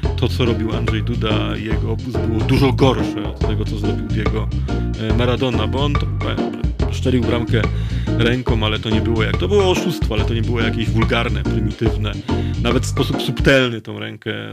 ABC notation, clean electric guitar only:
X:1
M:4/4
L:1/8
Q:"Swing 16ths" 1/4=71
K:Gm
V:1 name="Clean electric guitar"
z [A,EF] z [A,EF] z [A,EF] z [A,EF] | z [B,DF] z [B,DF] z [B,DF] z [B,DF] | z [A,EF] z [A,EF] z [A,EF] z [A,EF] | z [B,DF] z [B,DF] z [B,DF] z [B,DF] |]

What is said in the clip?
to, co robił Andrzej Duda i jego obóz było dużo gorsze od tego, co zrobił Diego e, Maradona, bo on to szczelił bramkę ręką, ale to nie było jak, to było oszustwo, ale to nie było jakieś wulgarne, prymitywne. Nawet w sposób subtelny tą rękę,